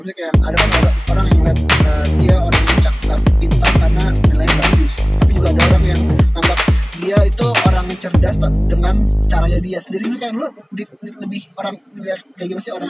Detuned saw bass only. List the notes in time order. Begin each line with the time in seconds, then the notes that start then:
0.34 G#1
0.73 B1
1.07 G#1
1.31 D#2
2.29 G#1
2.68 B1
3.02 G#1
3.27 G#1
4.24 G#1
4.63 G#1
4.97 G#1
5.22 D#2
8.14 G#1